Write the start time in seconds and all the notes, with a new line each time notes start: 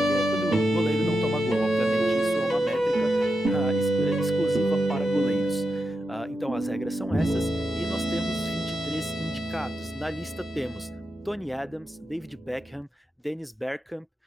Already playing: G1 G2 B3 D4 D5
0.51 A2 A4
1.01 F3
1.50 A3 C#5
1.98 F4
2.50 B4
2.67 C#5
2.73 B4
2.93 A3 A4 B4
3.21 A4
3.45 G2 B4
3.98 D3
4.12 C#5
4.18 B4
4.55 G3
4.90 A4
4.96 B4
5.15 D4
6.48 B3
7.10 A1 E2
7.17 E3 E5
7.22 C#4 A4
7.29 B4